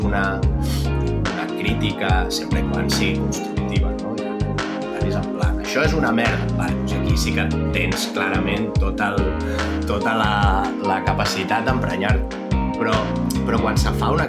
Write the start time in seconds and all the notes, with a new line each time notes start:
Already playing: C2 G3 A#3 C4 D#4 A#4 C5 G5 C6
0.01 kick, closed hi-hat
0.24 closed hi-hat
0.42 C#2 F3 A#3 C#4 D#4 G#4 F5 C#6, kick, closed hi-hat
0.66 closed hi-hat
0.84 A#3 D#4 F4, closed hi-hat
1.07 G#1, closed hi-hat
1.26 clap, closed hi-hat
1.48 A#3 D#4 F4, closed hi-hat
1.67 G#1 F3 A#3 C#4 D#4 A#4, closed hi-hat
1.90 closed hi-hat
2.09 kick, closed hi-hat
2.32 closed hi-hat
2.51 C#2 A#3 D#4 F4, kick, closed hi-hat
2.74 closed hi-hat
2.93 clap, closed hi-hat
3.15 closed hi-hat
3.34 G#3 C4 G4 G5 C6, closed hi-hat
3.57 C2, closed hi-hat
3.75 G#3 C4 D#4 G4 C5, kick, closed hi-hat
3.99 closed hi-hat
4.18 G#3 C4 G4, closed hi-hat
4.40 G1, closed hi-hat
4.59 clap, closed hi-hat
4.82 G#3 C4 F4, closed hi-hat
5.00 G1 G#3 C4 D#4 G4 D#5, closed hi-hat
5.23 closed hi-hat
5.43 kick, closed hi-hat
5.65 clap, closed hi-hat
5.84 C2 G#3 C4 G4, kick, closed hi-hat
6.07 muted slap bass stroke, closed hi-hat
6.26 A#1, clap, closed hi-hat
6.49 closed hi-hat
6.68 C2, closed hi-hat
6.90 C2 G#3 C4 F4, closed hi-hat
7.08 D#2 G#3 A#3 C#4 D#4 A#4 G#5, kick, closed hi-hat
7.32 closed hi-hat
7.51 C#4 D#4 G#4, closed hi-hat
7.74 A#1, closed hi-hat
7.93 clap, closed hi-hat
8.15 C#4 D#4 G#4, closed hi-hat
8.33 A#1 G#3 A#3 C#4 D#4 C5, closed hi-hat
8.57 closed hi-hat
8.76 kick, closed hi-hat
8.98 closed hi-hat
9.17 D#2 C#4 D#4 G#4, kick, closed hi-hat
9.40 closed hi-hat
9.59 clap, closed hi-hat
9.82 closed hi-hat
10.01 C4 D#4 A#4 G5 C6, closed hi-hat
10.24 C2, closed hi-hat
10.41 G3 A#3 C4 D#4 A#4, kick, closed hi-hat
10.65 clap, closed hi-hat
10.84 C4 D#4 A#4, closed hi-hat
11.07 G1, closed hi-hat
11.26 clap, closed hi-hat
11.48 C4 D#4 A#4, closed hi-hat
11.67 G1 G3 A#3 C4 D#4 C5 A#5, closed hi-hat
11.90 closed hi-hat
12.09 kick, closed hi-hat
12.32 clap, closed hi-hat
12.51 C2 C4 D#4 A#4, kick, closed hi-hat
12.74 muted slap bass stroke, closed hi-hat
12.93 A#1, clap, closed hi-hat
13.15 closed hi-hat
13.35 C2, closed hi-hat
13.57 C2 C4 D#4 F4, closed hi-hat
13.75 C#2 F3 A#3 C#4 D#4 G#4 F5 C#6, kick, closed hi-hat
13.99 closed hi-hat
14.18 D#4 F4 A#4, closed hi-hat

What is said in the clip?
una, una crítica, sempre quan sigui constructiva, no? Hi ha comentaris en plan, això és una merda. Vale, doncs aquí sí que tens clarament tot el, tota la, la capacitat d'emprenyar-te. Però, però quan se fa una